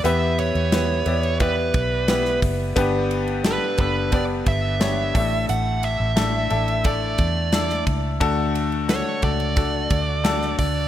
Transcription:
<<
  \new Staff \with { instrumentName = "Lead electric guitar" } { \time 4/4 \key d \major \tempo 4 = 88 e''8 cis''4. b'4. r8 | r4 b'8 b'8 d''8 e''4. | fis''8 e''4. d''4. r8 | r4 cis''8 d''2 d''8 | }
  \new Staff \with { instrumentName = "Grand piano" } { \time 4/4 \key d \major <b e' g' b'>4 <b e' g' b'>8 <b e' g' d''>8 <b e' g' d''>4 <b e' g' b'>4 | <b d' g' b'>4 <b d' g' a'>8 <b d' g' a'>8 <b d' g' b'>4 <b d' g' cis''>8 <a d' e' a'>8~ | <a d' e' a'>8. r16 <a d' e' a'>8 <a d' e' a'>8 <a d' e' a'>4 <a d' e' a'>4 | <a d' fis' a'>4 <a d' fis' a'>8 <a d' fis' a'>8 <a d' fis' a'>4 <a d' fis' a'>4 | }
  \new Staff \with { instrumentName = "Grand piano" } { \clef bass \time 4/4 \key d \major e4. r2 r8 | g,4. r2 a,8~ | a,4 r2. | d4. r2 r8 | }
  \new Staff \with { instrumentName = "Fingered electric bass" } { \clef bass \time 4/4 \key d \major e,8. e,8. e,4 b,,4 fis,,8 | g,,4~ g,,16 r16 fis,,4 g,,4 a,,8 | a,,8. a,,8. a,,4 e,4 cis,8 | d,4~ d,16 r16 cis,4 d,4 d,8 | }
  \new DrumStaff \with { instrumentName = "Drums" } \drummode { \time 4/4 <hhp cymr>8 cymr16 cymr16 <cymr sn>8 cymr16 cymr16 <bd cymr>8 <bd cymr>8 <cymr sn>16 sn16 <hho bd cymr>8 | <hhp bd cymr>8 cymr16 cymr16 <cymr sn>8 <bd cymr>8 <bd cymr>8 <bd cymr>8 <cymr sn>8 <hho bd cymr>8 | <hhp cymr>8 cymr8 <cymr sn>8 cymr16 cymr16 <bd cymr>8 <bd cymr>8 <cymr sn>16 sn16 <bd cymr>8 | <bd cymr>8 cymr16 cymr16 <cymr sn>8 <bd cymr>16 cymr16 <bd cymr>8 <bd cymr>8 <cymr sn>16 sn16 <hho bd cymr>8 | }
>>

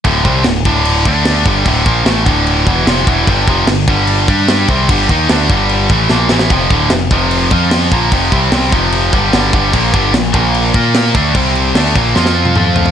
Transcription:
<<
  \new Staff \with { instrumentName = "Distorted electric guitar" } { \clef bass \time 4/4 \key d \minor \tempo 4 = 149 <d, a, d>8 <c g c'>8 <d, a,>8 <d, a, d>4 <d a d'>4 <g, d g>8 | <d, a, d>8 <bes, f bes>8 <a, e a>8 <d, a, d>4 <e, b, e>8 <f, c f>8 <e, b, e>8 | <g, d g>8 <f, c f>8 <g, d>8 <g, d g>4 <g d' g'>4 <c g c'>8 | <g, d g>8 <ees bes ees'>8 <d a d'>8 <g, d g>4 <a, e a>8 <bes, f bes>8 <a, e a>8 |
<f, c f>8 <d, a, d>8 <f, c>8 <f, c f>4 <f c' f'>4 <bes, f bes>8 | <f, c f>8 <c g c'>8 <c g c'>8 <f, c f>4 <g, d g>8 <g, d g>8 <g, d g>8 | <bes, f bes>8 <g, d g>8 <bes, f>8 <bes, f bes>4 <bes f' bes'>4 <d a d'>8 | <c g c'>4 <d a d'>8 <bes, f bes>8 <f c' f'>4 <f c' f'>4 | }
  \new Staff \with { instrumentName = "Picked electric bass" } { \clef bass \time 4/4 \key d \minor d,,8 c,8 d,,8 d,,4 d,4 g,,8 | d,,8 bes,,8 a,,8 d,,4 e,,8 f,,8 e,,8 | g,,8 f,,8 g,,8 g,,4 g,4 c,8 | g,,8 ees,8 d,8 g,,4 a,,8 bes,,8 a,,8 |
f,,8 d,,8 f,,8 f,,4 f,4 bes,,8 | f,,8 c,8 c,8 f,,4 g,,8 g,,8 g,,8 | bes,,8 g,,8 bes,,8 bes,,4 bes,4 d,8 | c,4 d,8 bes,,8 f,4 f,4 | }
  \new DrumStaff \with { instrumentName = "Drums" } \drummode { \time 4/4 <cymc bd>8 <cymc bd>8 <cymc sn>8 <cymc bd>8 cymc8 <cymc bd>8 <cymc sn>8 <cymc bd>8 | <cymc bd>8 <cymc bd>8 <cymc sn>8 <cymc bd>8 cymc8 <cymc bd>8 <cymc sn>8 <cymc bd>8 | <cymc bd>8 <cymc bd>8 <cymc sn>8 <cymc bd>8 cymc8 <cymc bd>8 <cymc sn>8 <cymc bd>8 | <cymc bd>8 <cymc bd>8 <cymc sn>8 <cymc bd>8 cymc8 <cymc bd>8 sn8 sn16 sn16 |
<cymc bd>8 <cymc bd>8 <cymc sn>8 <cymc bd>8 cymc8 <cymc bd>8 <cymc sn>8 <cymc bd>8 | <cymc bd>8 <cymc bd>8 <cymc sn>8 <cymc bd>8 cymc8 <cymc bd>8 <cymc sn>8 <cymc bd>8 | <cymc bd>8 <cymc bd>8 <cymc sn>8 <cymc bd>8 cymc8 <cymc bd>8 <cymc sn>8 <cymc bd>8 | <cymc bd>8 cymc8 <cymc sn>8 <cymc bd>8 sn16 sn8 tommh16 toml8 tomfh16 tomfh16 | }
>>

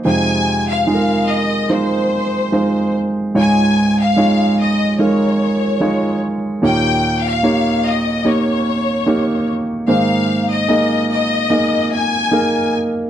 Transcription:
<<
  \new Staff \with { instrumentName = "Violin section" } { \time 4/4 \key aes \major \tempo 4 = 73 aes''8. f''8. ees''8 c''4. r8 | aes''8. f''8. ees''8 des''4. r8 | g''8. f''8. ees''8 des''4. r8 | f''8. ees''8. ees''4 aes''4 r8 | }
  \new Staff \with { instrumentName = "Grand piano" } { \time 4/4 \key aes \major <aes ees' f' c''>4 <aes ees' f' aes' bes'>4 <aes ees' f' c''>4 <aes ees' f' c''>4 | <aes ees' f' des''>4 <aes ees' f' des''>4 <aes ees' f' bes'>4 <aes ees' f' des''>4 | <bes ees' g' des''>4 <bes ees' g' des''>4 <bes ees' g' des''>4 <bes ees' g' des''>4 | <bes ees' aes' c''>4 <bes ees' aes' ees''>4 <bes ees' aes' ees''>4 <bes ees' aes' bes'>4 | }
  \new Staff \with { instrumentName = "Grand piano" } { \clef bass \time 4/4 \key aes \major <f, c>1 | <des, aes,>1 | <ees, bes,>1 | <aes, ees>1 | }
>>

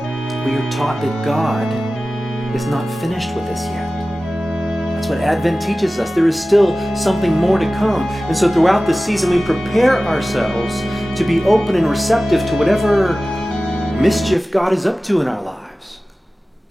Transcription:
<<
  \new Staff \with { instrumentName = "Violin" } { \time 3/4 \key e \major \tempo 4 = 65 dis''4 fis''8 e''8 dis''8 cis''8 | fis''4 e''4. r8 | \key cis \minor e''4. gis''8 fis''8 e''8 | dis''2. |
e''4. gis''8 fis''8 e''8 | }
  \new Staff \with { instrumentName = "Violin" } { \time 3/4 \key e \major gis'4 a'4 gis'4 | gis'4 e'4 gis'8 fis'8 | \key cis \minor gis'2. | fis'2. |
e'2. | }
  \new Staff \with { instrumentName = "Viola" } { \clef bass \time 3/4 \key e \major dis'4 cis'8 b8 a4 | gis4 gis2 | \key cis \minor gis2. | gis2. |
gis2. | }
  \new Staff \with { instrumentName = "Cello" } { \clef bass \time 3/4 \key e \major b,4 a,4 b,4 | e,2. | \key cis \minor cis,2. | bis,,2. |
cis,2 dis,4 | }
>>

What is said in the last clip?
we are taught that God is not finished with us yet. That's what Advent teaches us. There is still something more to come. And so throughout the season, we prepare ourselves to be open and receptive to whatever mischief God is up to in our lives.